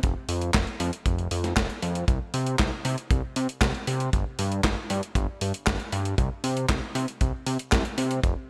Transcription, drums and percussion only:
0.03 kick loud
0.03 closed hi-hat medium
0.29 open hi-hat loud
0.41 closed hi-hat soft
0.54 kick loud
0.54 snare loud
0.54 clap loud
0.54 closed hi-hat medium
0.67 closed hi-hat soft
0.80 open hi-hat loud
0.93 closed hi-hat medium
1.06 kick loud
1.06 closed hi-hat medium
1.18 closed hi-hat soft
1.31 open hi-hat loud
1.44 snare soft
1.44 closed hi-hat soft
1.57 kick loud
1.57 snare loud
1.57 clap loud
1.57 closed hi-hat medium
1.70 closed hi-hat soft
1.82 open hi-hat loud
1.95 closed hi-hat soft
2.08 kick loud
2.08 closed hi-hat medium
2.34 open hi-hat loud
2.47 closed hi-hat soft
2.59 kick loud
2.59 snare loud
2.59 clap medium
2.59 closed hi-hat medium
2.85 open hi-hat loud
2.98 closed hi-hat soft
3.11 kick loud
3.11 closed hi-hat medium
3.36 open hi-hat loud
3.49 closed hi-hat soft
3.61 kick loud
3.61 snare loud
3.61 clap loud
3.61 closed hi-hat medium
3.75 closed hi-hat soft
3.87 open hi-hat loud
4.00 closed hi-hat soft
4.13 kick loud
4.13 closed hi-hat medium
4.39 open hi-hat loud
4.52 closed hi-hat medium
4.64 kick loud
4.64 snare loud
4.64 clap medium
4.64 closed hi-hat medium
4.90 open hi-hat loud
5.03 closed hi-hat medium
5.15 kick loud
5.15 closed hi-hat medium
5.41 open hi-hat loud
5.54 closed hi-hat medium
5.67 kick loud
5.67 snare loud
5.67 clap loud
5.67 closed hi-hat medium
5.80 closed hi-hat soft
5.92 open hi-hat loud
6.05 closed hi-hat medium
6.18 kick loud
6.18 closed hi-hat medium
6.44 open hi-hat loud
6.57 closed hi-hat medium
6.69 kick loud
6.69 snare loud
6.69 clap loud
6.69 closed hi-hat medium
6.95 open hi-hat loud
7.08 closed hi-hat medium
7.21 kick loud
7.21 closed hi-hat medium
7.46 open hi-hat loud
7.59 closed hi-hat medium
7.72 kick loud
7.72 snare loud
7.72 clap loud
7.72 closed hi-hat medium
7.85 closed hi-hat soft
7.98 open hi-hat loud
8.11 closed hi-hat medium
8.23 kick loud
8.23 closed hi-hat medium

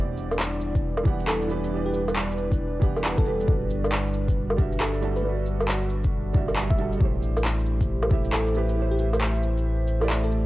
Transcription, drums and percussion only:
0.17 cabasa medium
0.31 low woodblock medium
0.31 shaker medium
0.39 clap loud
0.53 shaker soft
0.61 cabasa medium
0.75 kick medium
0.75 shaker medium
0.97 low woodblock medium
1.05 kick loud
1.05 cabasa medium
1.19 shaker medium
1.27 clap loud
1.42 shaker soft
1.49 cabasa medium
1.64 shaker medium
1.94 cabasa medium
2.08 low woodblock medium
2.08 shaker medium
2.16 clap loud
2.30 shaker soft
2.38 cabasa medium
2.52 kick medium
2.52 shaker medium
2.82 kick loud
2.82 cabasa medium
2.82 shaker soft
2.96 low woodblock soft
2.96 shaker medium
3.04 clap loud
3.18 kick loud
3.18 shaker soft
3.26 cabasa medium
3.40 shaker medium
3.48 kick loud
3.70 cabasa medium
3.84 low woodblock medium
3.84 shaker medium
3.92 clap loud
4.06 shaker soft
4.14 cabasa medium
4.28 kick medium
4.28 shaker medium
4.50 low woodblock medium
4.58 kick loud
4.58 cabasa medium
4.72 shaker medium
4.80 clap loud
4.94 shaker soft
5.02 cabasa medium
5.16 shaker medium
5.46 cabasa medium
5.60 low woodblock medium
5.60 shaker medium
5.68 clap loud
5.82 shaker soft
5.90 cabasa medium
6.04 kick medium
6.04 shaker medium
6.34 kick loud
6.34 cabasa medium
6.48 low woodblock soft
6.48 shaker medium
6.56 clap loud
6.70 kick loud
6.70 shaker soft
6.78 cabasa medium
6.92 shaker medium
7.01 kick loud
7.22 cabasa medium
7.37 low woodblock medium
7.37 shaker medium
7.44 clap loud
7.58 shaker soft
7.66 cabasa medium
7.81 kick medium
7.81 shaker medium
8.02 low woodblock medium
8.10 kick loud
8.10 cabasa medium
8.24 shaker medium
8.33 clap loud
8.47 shaker soft
8.55 cabasa medium
8.69 shaker medium
8.99 cabasa medium
9.13 low woodblock medium
9.13 shaker medium
9.21 clap loud
9.35 shaker soft
9.43 cabasa medium
9.57 shaker medium
9.87 cabasa medium
9.87 shaker soft
10.01 low woodblock medium
10.01 shaker medium
10.10 clap loud
10.23 shaker soft
10.32 cabasa medium

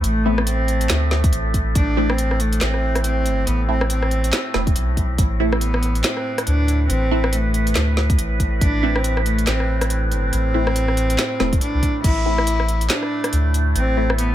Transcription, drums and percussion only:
0.04 closed hi-hat medium
0.38 cross-stick medium
0.47 closed hi-hat medium
0.68 closed hi-hat medium
0.81 closed hi-hat medium
0.90 snare loud
0.90 clap medium
0.90 closed hi-hat medium
1.11 snare medium
1.24 kick loud
1.24 closed hi-hat medium
1.33 closed hi-hat medium
1.54 kick medium
1.54 closed hi-hat medium
1.75 kick loud
1.75 closed hi-hat medium
2.10 cross-stick medium
2.18 closed hi-hat medium
2.31 cross-stick medium
2.40 closed hi-hat medium
2.53 closed hi-hat medium
2.61 snare loud
2.61 clap medium
2.61 closed hi-hat medium
2.74 cross-stick medium
2.95 cross-stick medium
2.95 closed hi-hat medium
3.04 closed hi-hat medium
3.26 closed hi-hat medium
3.47 closed hi-hat medium
3.81 cross-stick medium
3.90 closed hi-hat medium
4.03 cross-stick medium
4.11 closed hi-hat medium
4.24 closed hi-hat medium
4.33 snare loud
4.33 clap medium
4.33 closed hi-hat medium
4.54 cross-stick medium
4.54 snare medium
4.67 kick loud
4.67 closed hi-hat medium
4.76 closed hi-hat medium
4.97 kick medium
4.97 closed hi-hat medium
5.18 kick loud
5.18 closed hi-hat medium
5.53 cross-stick medium
5.61 closed hi-hat medium
5.74 cross-stick medium
5.83 closed hi-hat medium
5.95 closed hi-hat soft
6.04 snare loud
6.04 clap medium
6.04 closed hi-hat medium
6.17 cross-stick medium
6.38 cross-stick medium
6.38 closed hi-hat medium
6.47 closed hi-hat medium
6.68 closed hi-hat medium
6.90 closed hi-hat medium
7.24 cross-stick medium
7.33 closed hi-hat medium
7.54 closed hi-hat medium
7.67 closed hi-hat medium
7.76 snare loud
7.76 clap medium
7.76 closed hi-hat medium
7.97 snare medium
8.10 kick loud
8.10 closed hi-hat medium
8.19 closed hi-hat medium
8.40 kick medium
8.40 closed hi-hat medium
8.61 kick loud
8.61 closed hi-hat medium
8.96 cross-stick medium
9.04 closed hi-hat medium
9.17 cross-stick medium
9.26 closed hi-hat medium
9.39 closed hi-hat medium
9.47 snare loud
9.47 clap medium
9.47 closed hi-hat medium
9.60 cross-stick medium
9.81 cross-stick medium
9.81 closed hi-hat medium
9.90 closed hi-hat medium
10.12 closed hi-hat medium
10.33 closed hi-hat medium
10.67 cross-stick medium
10.76 closed hi-hat medium
10.88 cross-stick medium
10.97 closed hi-hat medium
11.10 closed hi-hat medium
11.19 snare loud
11.19 clap medium
11.19 closed hi-hat medium
11.40 cross-stick medium
11.40 snare medium
11.53 kick loud
11.53 closed hi-hat medium
11.61 closed hi-hat medium
11.83 kick medium
11.83 closed hi-hat medium
12.04 kick loud
12.04 closed hi-hat medium
12.04 crash medium
12.38 cross-stick medium
12.47 closed hi-hat medium
12.60 cross-stick medium
12.69 closed hi-hat medium
12.81 closed hi-hat medium
12.90 snare loud
12.90 clap medium
12.90 closed hi-hat medium
13.03 cross-stick medium
13.24 cross-stick medium
13.24 closed hi-hat medium
13.33 closed hi-hat medium
13.54 closed hi-hat medium
13.76 closed hi-hat medium
14.10 cross-stick medium
14.18 closed hi-hat medium

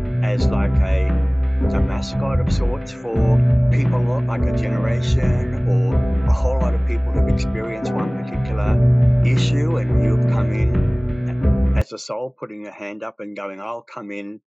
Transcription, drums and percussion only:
0.05 ride medium
0.40 kick loud
0.40 ride medium
0.61 snare soft
0.74 kick medium
0.74 ride medium
1.09 snare loud
1.09 ride medium
1.43 ride medium
1.64 kick medium
1.78 kick loud
1.78 open hi-hat medium
2.12 ride medium
2.47 snare loud
2.47 ride medium
2.81 ride medium
3.16 kick loud
3.16 ride medium
3.50 kick medium
3.50 ride medium
3.71 snare soft
3.85 snare loud
3.85 ride medium
4.19 ride medium
4.39 kick medium
4.54 ride medium
4.75 snare soft
4.88 ride medium
5.08 kick loud
5.23 snare loud
5.23 ride medium
5.57 ride medium
5.92 kick loud
5.92 ride medium
6.13 snare soft
6.26 kick medium
6.26 ride medium
6.61 snare loud
6.61 ride medium
6.95 ride medium
7.15 kick loud
7.29 kick loud
7.29 open hi-hat medium
7.64 ride medium
7.99 snare loud
7.99 ride medium
8.33 ride medium
8.68 kick loud
8.68 ride medium
9.02 kick medium
9.02 ride medium
9.23 snare soft
9.36 snare loud
9.36 ride medium
9.71 ride medium
9.91 kick loud
10.05 ride medium
10.26 snare soft
10.39 ride medium
10.60 kick loud
10.74 snare loud
10.74 ride medium
11.09 ride medium
11.43 kick loud
11.43 ride medium
11.64 snare soft
11.77 kick medium
11.77 ride medium

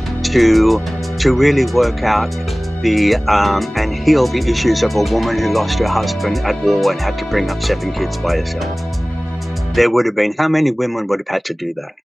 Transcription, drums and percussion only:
0.06 mid tom medium
0.39 shaker medium
0.54 kick loud
0.54 shaker medium
0.70 shaker soft
0.86 mid tom medium
1.03 shaker medium
1.18 kick loud
1.18 shaker medium
1.67 shaker medium
1.83 kick loud
1.83 shaker medium
2.32 shaker medium
2.48 kick loud
2.48 cross-stick medium
2.48 shaker medium
2.63 shaker medium
2.97 shaker medium
3.11 kick loud
3.11 shaker medium
3.44 mid tom medium
3.61 shaker medium
3.77 kick loud
3.77 shaker medium
4.25 shaker medium
4.41 kick loud
4.41 shaker medium
4.57 mid tom medium
4.90 shaker medium
5.05 kick loud
5.05 cross-stick medium
5.05 shaker medium
5.22 mid tom medium
5.55 shaker medium
5.70 kick loud
5.70 shaker medium
5.87 shaker soft
6.03 mid tom medium
6.20 shaker medium
6.35 kick loud
6.35 shaker medium
6.83 shaker medium
6.99 kick loud
6.99 shaker medium
7.48 shaker medium
7.63 kick loud
7.63 cross-stick loud
7.63 shaker medium
7.80 shaker soft
8.13 shaker medium
8.28 kick loud
8.28 shaker medium
8.61 mid tom medium
8.77 shaker medium
8.93 kick loud
8.93 shaker medium
9.42 shaker medium
9.56 kick loud
9.56 shaker medium
9.74 mid tom medium

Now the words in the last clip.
to to really work out the um, and heal the issues of a woman who lost her husband at war and had to bring up seven kids by herself. There would have been how many women would have had to do that?